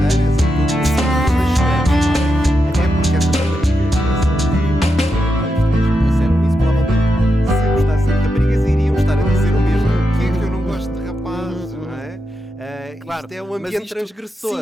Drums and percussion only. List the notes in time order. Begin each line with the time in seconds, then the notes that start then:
0.10 shaker
0.39 kick, shaker
0.69 shaker
0.85 shaker
0.98 snare, shaker
1.27 kick, shaker
1.56 kick, shaker
1.86 kick, shaker
2.02 shaker
2.15 snare, shaker
2.45 kick, shaker
2.75 kick, shaker
3.04 shaker
3.21 shaker
3.33 snare, shaker
3.63 kick, shaker
3.93 kick, shaker
4.22 kick, shaker
4.39 shaker
4.82 snare
4.98 snare